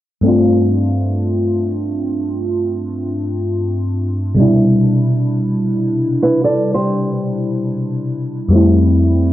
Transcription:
0.21 4.32 G2 medium
0.21 4.33 A3 medium
0.21 4.34 C4 medium
0.26 4.35 D4 medium
0.26 4.36 F4 medium
4.35 8.48 B2 medium
4.35 8.46 C3 medium
4.35 8.47 G3 medium
4.40 8.48 D4 medium
4.40 8.49 E4 medium
6.22 6.43 E4 medium
6.22 6.43 B4 medium
6.44 6.73 A4 medium
6.44 6.73 D5 medium
6.74 8.26 G4 medium
6.74 8.26 C5 medium
8.48 9.33 F2 medium
8.48 9.33 G3 medium
8.48 9.33 A3 medium
8.54 9.33 C4 medium
8.54 9.33 E4 medium

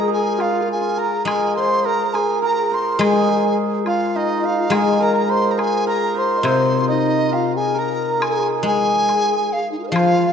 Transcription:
0.00 1.24 G#3 medium
0.00 0.38 F4 medium
0.00 0.40 G#4 medium
0.00 0.97 A#4 medium
0.00 1.57 C5 medium
0.00 0.10 A#5 medium
0.08 1.26 G#4 medium
0.13 0.43 G#5 medium
0.38 0.44 F4 medium
0.38 0.64 F4 medium
0.38 0.69 F5 medium
0.38 high woodblock soft
0.38 low woodblock soft
0.44 0.52 F4 soft
0.52 0.60 F4 soft
0.61 0.67 F4 soft
0.61 0.71 A#4 soft
0.68 0.74 F4 medium
0.68 1.28 G#4 medium
0.72 0.81 F4 soft
0.72 1.00 G#5 medium
0.81 3.87 F4 medium
0.97 1.85 A#4 medium
0.97 1.26 A#5 medium
1.25 2.98 G#3 medium
1.25 2.14 G#4 medium
1.25 1.54 G#5 medium
1.25 high woodblock medium
1.30 1.59 G#4 medium
1.56 2.71 C5 medium
1.56 1.87 C5 medium
1.56 1.86 C6 medium
1.85 2.42 A#4 medium
1.85 2.07 A#4 medium
1.85 2.15 A#5 medium
2.08 2.17 A#4 soft
2.14 2.98 G#4 medium
2.14 2.75 G#4 medium
2.14 2.42 G#5 medium
2.14 high woodblock soft
2.42 5.00 A#4 medium
2.42 2.76 A#5 medium
2.72 5.28 C5 medium
2.72 3.02 C6 medium
2.99 4.69 G#3 medium
2.99 3.06 G#4 medium
2.99 3.56 G#4 medium
2.99 3.57 G#5 medium
2.99 high woodblock medium
3.06 3.13 G#4 medium
3.13 3.20 G#4 medium
3.21 3.28 G#4 soft
3.28 3.36 G#4 medium
3.37 3.44 G#4 medium
3.45 4.71 G#4 medium
3.78 3.87 G#4 soft
3.86 4.73 F4 medium
3.86 4.43 F4 medium
3.86 4.18 F5 medium
3.86 high woodblock soft
4.16 6.87 D#4 medium
4.16 4.47 D#5 medium
4.43 6.81 F4 medium
4.43 4.76 F5 medium
4.70 7.32 G#3 medium
4.70 5.00 G#4 medium
4.70 5.57 G#4 medium
4.70 high woodblock medium
4.74 5.04 G#5 medium
5.00 5.86 A#4 medium
5.00 5.27 A#4 medium
5.00 5.32 A#5 medium
5.28 6.14 C5 medium
5.28 5.61 C5 medium
5.28 5.53 C6 medium
5.51 5.61 A#5 medium
5.58 8.19 G#4 medium
5.58 6.16 G#4 medium
5.58 5.88 G#5 medium
5.58 high woodblock soft
5.87 7.74 A#4 medium
5.87 6.20 A#5 medium
6.14 6.44 C5 medium
6.14 6.43 C5 medium
6.14 6.45 C6 medium
6.37 8.76 D#5 soft
6.43 9.07 C3 medium
6.43 9.08 C5 medium
6.43 6.85 C5 medium
6.43 6.86 C6 medium
6.43 high woodblock medium
6.81 7.31 F4 soft
6.88 10.33 D#4 medium
6.88 7.30 D#4 medium
6.88 7.36 D#5 medium
7.32 9.95 F4 medium
7.32 7.58 F4 medium
7.32 7.55 F5 medium
7.32 low woodblock soft
7.56 7.80 G#4 medium
7.56 7.80 G#5 medium
7.74 10.33 A#4 medium
7.79 8.24 A#4 medium
7.79 8.25 A#5 medium
8.20 8.64 G#4 medium
8.20 8.47 G#5 medium
8.20 high woodblock medium
8.63 10.33 G#3 medium
8.63 10.33 G#4 medium
8.63 9.61 G#4 medium
8.67 9.54 G#5 medium
9.09 high woodblock soft
9.53 9.71 F5 medium
9.72 9.79 D#4 soft
9.79 9.82 F4 soft
9.84 9.97 G#4 medium
9.84 9.87 A#4 soft
9.84 9.90 C5 medium
9.91 10.33 F3 medium
9.91 9.94 D#5 medium
9.91 10.33 F5 medium
9.95 10.33 F4 medium
9.95 10.32 F4 medium
9.95 high woodblock medium

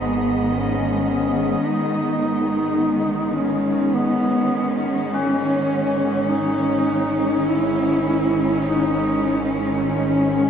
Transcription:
0.00 1.63 G#1 medium
0.00 1.62 G#2 medium
0.00 10.49 D#3 medium
0.00 10.49 G#3 medium
0.00 5.43 B3 medium
0.00 0.14 F#4 medium
0.00 1.64 D#5 medium
0.47 1.66 C#4 medium
1.63 10.49 G#1 medium
1.63 10.49 G#2 medium
1.63 3.37 D#4 medium
3.36 3.96 C#4 medium
3.82 10.49 C#4 medium
3.94 4.87 B3 medium
5.11 6.32 C#4 loud
5.11 10.49 C#4 medium
6.30 7.48 D#4 medium
7.47 8.65 E4 loud
8.66 9.54 D#4 loud
9.87 10.49 C#4 medium

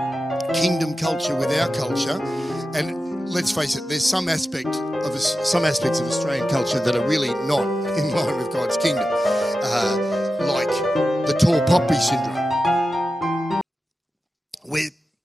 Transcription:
0.00 0.33 C3 medium
0.12 0.29 E5 medium
0.12 0.30 G5 medium
0.30 0.48 C#5 medium
0.30 0.49 F5 medium
0.49 0.89 E3 medium
0.49 0.67 C5 medium
0.49 0.67 E5 medium
0.68 0.77 G5 medium
1.04 1.32 F3 medium
1.04 1.23 C5 medium
1.04 1.23 F5 medium
1.24 1.43 C5 medium
1.24 1.40 D#5 medium
1.32 1.60 C3 soft
1.42 1.61 A#4 medium
1.42 1.59 C#5 medium
1.61 1.89 A#2 soft
1.61 1.89 G#4 soft
1.61 1.87 C5 medium
1.90 2.19 C#3 soft
1.90 2.19 G4 medium
1.90 2.20 A#4 medium
2.19 2.48 C3 soft
2.19 2.48 F4 medium
2.19 2.50 G#4 medium
2.48 2.78 E3 soft
2.48 2.79 E4 soft
2.48 2.76 G4 medium
2.78 3.09 F3 soft
2.78 4.02 C4 soft
2.78 4.10 F4 medium
3.11 3.40 G3 soft
3.42 3.71 G#3 soft
3.72 4.02 A#3 soft
4.04 4.48 C4 soft
4.64 5.48 D#3 medium
4.64 4.93 D#4 soft
4.64 4.94 G4 medium
4.93 5.21 G#4 medium
4.93 5.23 C5 medium
5.24 5.36 C5 medium
5.24 5.38 D#5 medium
5.38 5.52 G#4 medium
5.38 5.52 C5 medium
5.53 5.80 A#4 medium
5.53 5.82 D5 medium
5.82 6.23 E3 medium
5.82 6.10 G4 medium
5.82 6.07 C5 medium
6.10 6.38 A#4 medium
6.10 6.39 C#5 medium
6.39 6.81 F3 medium
6.39 6.54 A#4 medium
6.39 6.54 D5 medium
6.56 6.69 G#4 medium
6.56 6.70 C5 medium
6.71 6.84 C5 medium
6.71 6.84 D#5 medium
6.85 6.99 A#4 soft
6.85 6.99 D5 medium
6.99 7.40 G#3 medium
6.99 7.26 G#4 medium
6.99 7.28 C5 medium
7.28 7.54 G4 medium
7.28 7.52 A#4 medium
7.56 7.97 G3 medium
7.56 7.83 G4 medium
7.56 7.84 B4 medium
7.85 8.11 B4 medium
7.85 8.08 D5 medium
8.11 8.52 F3 medium
8.11 8.26 G#4 medium
8.11 8.26 C5 medium
8.27 8.54 G4 medium
8.27 8.51 A#4 medium
8.55 8.68 G#4 medium
8.55 8.69 C5 medium
8.68 9.09 A#3 medium
8.68 8.82 A#4 medium
8.68 8.83 D5 medium
8.84 8.97 C5 medium
8.84 8.97 D#5 medium
8.97 9.09 D5 medium
8.97 9.11 F5 medium
9.10 9.25 A#4 medium
9.10 9.25 D5 medium
9.24 9.66 G#3 medium
9.24 9.39 C5 medium
9.24 9.40 D#5 loud
9.40 9.54 A#4 medium
9.40 9.54 D5 medium
9.54 9.80 G#4 medium
9.54 9.82 C5 medium
9.81 10.22 G3 medium
9.81 9.96 G4 medium
9.81 9.96 B4 medium
9.97 10.10 B4 medium
9.97 10.11 D5 medium
10.12 10.38 C5 medium
10.12 10.39 D#5 medium
10.39 10.80 F3 medium
10.39 10.53 B4 medium
10.39 10.53 D5 medium
10.55 10.67 G#4 medium
10.55 10.68 C5 medium
10.69 10.81 G4 medium
10.69 10.82 B4 medium
10.84 10.97 B4 medium
10.84 10.97 D5 loud
10.95 11.35 D#3 medium
10.95 11.23 G4 medium
10.95 11.20 C5 loud
11.24 11.33 D5 medium
11.35 11.52 C5 medium
11.35 11.53 D#5 medium
11.52 11.78 C3 medium
11.52 11.70 C5 medium
11.52 11.67 E5 loud
11.71 11.87 C#5 medium
11.71 11.88 F5 medium
11.78 12.05 A#2 medium
11.88 12.06 E5 medium
11.88 12.04 G5 loud
12.07 12.48 C3 medium
12.07 12.34 F5 medium
12.07 12.31 G#5 medium
12.35 12.49 E5 medium
12.35 12.49 G5 loud
12.51 12.64 G5 medium
12.51 12.64 A#5 loud
12.65 13.04 F3 medium
12.65 12.91 F5 medium
12.65 12.92 G#5 loud
12.92 13.19 G5 medium
12.92 13.16 A#5 medium
13.21 13.47 E3 medium
13.21 13.47 G5 medium
13.21 13.49 C6 medium
13.50 13.61 G3 medium
13.50 13.61 G5 medium
13.50 13.61 A#5 loud

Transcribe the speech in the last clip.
kingdom culture with our culture. And let's face it, there's some aspect of some aspects of Australian culture that are really not in line with God's kingdom, uh, like the tall poppy syndrome, where